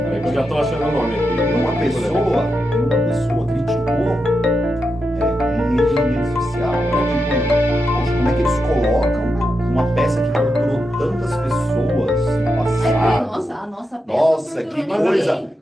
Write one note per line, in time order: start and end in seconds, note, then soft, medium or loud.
0.00 5.85 A#1 medium
0.00 0.10 D4 medium
0.00 2.68 D4 medium
0.00 2.68 A4 medium
0.00 0.10 C5 medium
0.04 0.29 E4 medium
0.23 0.48 F5 medium
0.61 0.86 A4 medium
0.61 0.86 E5 medium
0.81 1.06 D4 medium
0.81 1.06 F5 medium
1.00 1.25 A#4 medium
1.19 1.44 A4 medium
1.19 1.44 A#4 medium
1.38 1.63 D4 medium
1.38 1.63 C5 medium
1.57 1.82 E4 medium
1.76 2.01 F5 medium
2.15 2.40 A4 medium
2.15 2.39 E5 medium
2.34 2.59 D4 medium
2.34 2.59 F5 medium
2.53 2.78 A#4 medium
2.72 2.97 A4 medium
2.72 2.97 A#4 medium
2.91 3.16 D4 medium
2.91 3.16 C5 medium
3.10 3.35 E4 medium
3.30 3.54 F5 medium
3.48 3.73 E4 medium
3.68 3.92 A4 medium
3.68 3.92 E5 medium
3.87 4.11 D4 medium
3.87 4.12 F5 medium
4.06 4.31 A#4 medium
4.25 4.50 A4 medium
4.25 4.50 A#4 medium
4.44 4.69 D4 medium
4.44 4.69 C5 medium
4.63 4.88 E4 medium
4.82 5.07 F5 medium
5.01 5.26 E4 medium
5.21 5.45 A4 medium
5.21 5.45 E5 medium
5.40 5.64 D4 medium
5.40 5.65 F5 medium
5.59 5.83 A#4 medium
5.78 6.03 A4 medium
5.78 6.03 A#4 medium
5.96 11.96 A#1 medium
5.96 6.22 D4 medium
5.96 8.80 D4 medium
5.96 8.80 A4 medium
5.96 6.22 D5 loud
6.16 6.41 F4 medium
6.36 6.60 C6 medium
6.54 6.79 F4 medium
6.73 6.98 C5 medium
6.73 6.98 A5 medium
6.92 7.17 D4 medium
6.92 7.17 C6 medium
7.11 7.36 D5 medium
7.30 7.55 C5 medium
7.30 7.56 C5 medium
7.50 7.74 D4 medium
7.50 7.75 D5 loud
7.69 7.94 F4 medium
7.88 8.13 C6 medium
8.07 8.32 F4 medium
8.26 8.51 C5 medium
8.26 8.51 A5 medium
8.45 8.70 D4 medium
8.45 8.70 C6 medium
8.64 8.89 D5 medium
8.83 9.08 C5 medium
8.83 9.09 C5 medium
9.02 9.27 D4 medium
9.02 9.28 D5 medium
9.21 9.46 F4 medium
9.41 9.66 C6 medium
9.59 9.85 F4 medium
9.78 10.04 C5 medium
9.78 10.04 A5 medium
9.98 10.23 D4 medium
9.98 10.23 C6 medium
10.17 10.42 D5 medium
10.36 10.61 C5 medium
10.55 10.80 D4 medium
10.55 10.80 D5 medium
10.74 10.99 F4 medium
10.94 11.18 C6 medium
11.12 11.37 F4 medium
11.31 11.56 C5 medium
11.31 11.57 A5 medium
11.50 11.76 D4 medium
11.50 11.76 C6 medium
11.69 11.95 D5 medium
11.89 12.14 C5 medium
11.89 12.07 C5 medium
12.08 13.21 A#1 medium
12.08 13.21 D4 medium
12.08 13.21 A4 medium
12.08 12.33 A4 medium
12.08 12.33 C5 medium
12.27 12.52 D4 medium
12.46 12.71 E4 medium
12.46 12.71 F5 medium
12.65 12.90 A4 medium
12.84 13.09 E4 medium
12.84 13.10 E5 medium
13.03 13.21 A4 medium
13.03 13.21 F5 medium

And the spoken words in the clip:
Peraí que eu já tô achando o nome aqui. E uma pessoa, e uma pessoa criticou é, é, em, rede, em rede social, É. tipo, poxa, como é que eles colocam uma peça que torturou tantas pessoas no passado? falei, nossa, a nossa peça Nossa, que coisa, ninguém.